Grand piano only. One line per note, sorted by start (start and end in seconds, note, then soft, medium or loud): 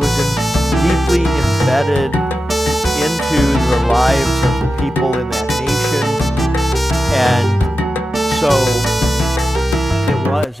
0.01 0.30 F#3 medium
0.01 0.30 F#4 medium
0.01 0.30 F#5 medium
0.37 0.51 A3 medium
0.37 0.51 A4 medium
0.37 0.51 D5 medium
0.54 0.69 A3 medium
0.54 0.69 A4 medium
0.54 0.69 D5 medium
0.72 1.01 E3 medium
0.72 1.01 E4 medium
0.72 1.01 E5 medium
1.07 1.22 G3 medium
1.07 1.22 G4 medium
1.07 1.22 A#4 medium
1.25 1.39 E3 medium
1.25 1.40 E4 medium
1.25 1.40 E5 medium
1.42 1.71 E3 medium
1.42 1.72 E4 medium
1.42 1.72 E5 medium
1.78 2.07 G3 medium
1.78 2.07 G4 medium
1.78 2.07 A#4 medium
2.13 2.28 F#3 medium
2.13 2.28 F#4 medium
2.13 2.28 F#5 medium
2.31 2.45 F#3 medium
2.31 2.46 F#4 medium
2.31 2.46 F#5 medium
2.48 2.77 A3 medium
2.48 2.78 A4 medium
2.48 2.78 D5 medium
2.84 3.13 F#3 medium
2.84 3.13 F#4 medium
2.84 3.13 F#5 medium
3.19 3.34 A3 medium
3.19 3.34 A4 medium
3.19 3.34 D5 medium
3.37 3.51 A3 medium
3.37 3.51 A4 medium
3.37 3.52 D5 medium
3.54 3.83 E3 medium
3.54 3.83 E4 medium
3.54 3.84 E5 medium
3.89 4.04 G3 medium
3.89 4.04 G4 medium
3.89 4.04 A#4 medium
4.07 4.22 E3 medium
4.07 4.22 E4 medium
4.07 4.22 E5 medium
4.25 4.54 E3 medium
4.25 4.54 E4 medium
4.25 4.54 E5 medium
4.61 4.90 G3 medium
4.61 4.90 G4 medium
4.61 4.90 A#4 medium
4.96 5.10 F#3 medium
4.96 5.11 F#4 medium
4.96 5.11 F#5 medium
5.13 5.28 F#3 medium
5.13 5.28 F#4 medium
5.13 5.28 F#5 medium
5.32 5.60 A3 medium
5.32 5.60 A4 medium
5.32 5.61 D5 medium
5.67 5.96 F#3 medium
5.67 5.96 F#4 medium
5.67 5.96 F#5 medium
6.02 6.16 A3 medium
6.02 6.16 A4 medium
6.02 6.17 D5 medium
6.20 6.34 A3 medium
6.20 6.34 A4 medium
6.20 6.34 D5 medium
6.37 6.66 E3 medium
6.37 6.66 E4 medium
6.37 6.66 E5 medium
6.73 6.87 G3 medium
6.73 6.87 G4 medium
6.73 6.87 A#4 medium
6.90 7.05 E3 medium
6.90 7.05 E4 medium
6.90 7.05 E5 medium
7.08 7.37 E3 medium
7.08 7.37 E4 medium
7.08 7.37 E5 medium
7.43 7.72 G3 medium
7.43 7.72 G4 medium
7.43 7.72 A#4 medium
7.78 7.93 F#3 medium
7.78 7.93 F#4 medium
7.78 7.93 F#5 medium
7.96 8.10 F#3 medium
7.96 8.11 F#4 medium
7.96 8.11 F#5 medium
8.13 8.42 A3 medium
8.13 8.43 A4 medium
8.13 8.43 D5 medium
8.49 8.78 F#3 medium
8.49 8.78 F#4 medium
8.49 8.78 F#5 medium
8.84 8.98 A3 medium
8.84 8.99 A4 medium
8.84 8.99 D5 medium
9.02 9.17 A3 medium
9.02 9.17 A4 medium
9.02 9.17 D5 medium
9.19 9.48 E3 medium
9.19 9.49 E4 medium
9.19 9.49 E5 medium
9.55 9.69 G3 medium
9.55 9.70 G4 medium
9.55 9.70 A#4 medium
9.73 9.87 E3 medium
9.73 9.87 E4 medium
9.73 9.88 E5 medium
9.90 10.19 E3 medium
9.90 10.19 E4 medium
9.90 10.19 E5 medium
10.26 10.44 G3 medium
10.26 10.44 G4 medium
10.26 10.44 A#4 medium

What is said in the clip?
was Im- deeply embedded into the lives of the people in that nation. And so it was